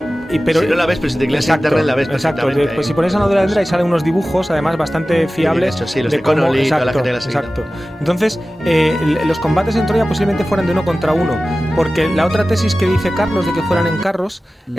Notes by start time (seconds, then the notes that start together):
Already playing: B3
0.00 G#1 G#2 B3 D#4 G#4 B4 G#5
0.29 G#1 G#2 B3 D#4 A#4 G#5
0.57 G#1 G#2 B3 D#4 G#4 G#5
0.86 G#1 G#2 B3 D#4 G#5
1.15 G#1 G#2 B3 D#4 G#5
1.43 G#1 G#2 B3 D#4 G#5
1.67 B3 F4 G#4 D#5
1.72 G#1 G#2 B3 F4 G#5
1.99 G#1 G#2 B3 F4 B4 G#5
2.28 G#1 G#2 B3 F4 F5 G#5
2.52 A#3 D4 G#4
2.56 A#1 A#2 A#3 D4 D#5 G#5
2.84 A#1 A#2 A#3 D4 D5 G#5
3.00 D#5
3.12 A#1 A#2 A#3 D4 F5 G#5
3.36 A#3 D#4 F#4
3.41 D#2 A#3 F#5
3.68 D#2 A#3 D#4 D#5 F#5
3.95 D#2 A#3 D#4 F#5 G#5
4.22 C#2 C#4 F4
4.26 C#2 C#4 G#4 F5
4.52 C#2 C#4 F4 A#4 F5
4.80 C#2 C#4 F4 B4 F5
5.06 F#1 F#2 A#3 F#4 A#4 C#5
5.10 F#2 C#4 A#5
5.38 F#1 F#2 C#4 F#4 A#4 A#5
5.67 F#1 F#2 C#4 F#4 D#5 A#5
5.93 G#1 G#2 G#3 B3 D#4 G#4
5.97 G#2 C#5 B5
6.24 G#1 G#2 G#3 D#4 B4 B5
6.53 G#1 G#2 G#3 D#4 G#4 B5
6.79 A#3 D4 F4
6.83 A#1 A#2 F3 D4 F4 A#5
7.12 A#1 A#2 F3 D4 A#5
7.42 A#1 A#2 F3 D4 A#5
7.71 A#1 A#2 F3 D4 A#5
8.01 A#1 A#2 F3 D4 A#5
8.31 A#1 A#2 F3 D4 A#5
8.59 D#2 A#3 A#4 A#5
8.88 A#3 B4 B5
9.16 A#3 A#4 A#5
9.46 D#2 A#3 D#4 F#4 G#4 G#5
9.74 A#3 F#4 F#5
9.89 A#4 A#5
10.03 A#3 G#4 G#5
10.17 F#4 F#5
10.32 F1 F2 D4 G#4 G#5
10.60 D4 A#4 A#5
10.74 G#4 G#5
10.88 D4 G4 G5
11.01 F4 F5
11.15 D#2 A#3 F#4 A#4 F#5
11.44 A#3 G#4 G#5
11.72 A#3 A#4 A#5
12.01 F#1 F#2 A#3 C#5 C#6
12.29 A#3 D#5 D#6
12.58 A#3 C#5 C#6
12.86 F#1 F#2 A#3 F#4 A#4 B4 B5
13.15 A#3 A#4 A#5
13.29 C#5 C#6
13.43 A#3 B4 B5
13.57 A#4 A#5
13.71 G#1 G#2 G#3 B3 F4 G#4 B4 B5
13.99 F4 C#6